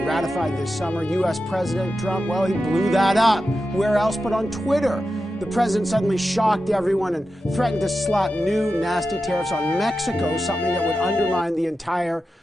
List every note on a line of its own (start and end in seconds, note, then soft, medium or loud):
0.00 1.61 C#2 soft
0.00 0.24 G#3 soft
0.00 0.81 C#4 medium
0.00 0.36 F4 soft
0.00 0.42 F4 soft
0.00 0.37 G#4 soft
0.40 1.06 G#2 soft
0.40 0.83 F#4 medium
0.81 1.18 F4 soft
0.81 1.24 G#4 soft
0.81 1.19 G#4 soft
1.22 1.65 G#3 soft
1.22 1.64 A4 medium
1.64 2.52 B1 soft
1.64 2.56 G#3 medium
1.64 2.56 G#4 medium
2.09 2.50 F4 soft
2.09 2.51 G#4 soft
2.54 3.43 A1 soft
2.54 3.24 B3 medium
2.54 3.46 F#4 soft
3.00 3.42 F#4 soft
3.00 3.42 A4 soft
3.23 3.45 A3 medium
3.44 4.43 C#2 soft
3.44 4.43 G#3 medium
3.44 4.44 F4 soft
3.95 4.41 F4 soft
3.95 4.41 B4 soft
4.45 7.43 F#2 soft
4.45 5.46 G#3 medium
4.45 6.94 C#4 soft
4.96 5.76 C#4 soft
5.44 6.97 F#3 soft
5.44 5.92 F#4 soft
5.44 5.92 A4 soft
5.96 6.77 C#3 soft
6.46 6.93 F#4 soft
6.46 6.93 A4 soft
6.98 7.47 C#4 soft
7.44 10.10 D2 soft
7.44 10.10 D4 soft
7.44 10.11 F4 soft
7.44 10.11 A4 soft
7.44 8.84 D5 medium
8.37 9.29 A4 soft
8.82 9.29 F5 medium
9.27 9.73 A#4 soft
9.27 10.13 G5 medium
9.72 11.43 A4 medium
10.13 11.43 F2 soft
10.13 11.43 D4 soft
10.13 11.43 F4 soft
10.13 11.43 A4 soft
10.13 11.43 F5 medium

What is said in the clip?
ratified this summer, U.S. President Trump, well, he blew that up. Where else but on Twitter? The president suddenly shocked everyone and threatened to slap new nasty tariffs on Mexico, something that would undermine the entire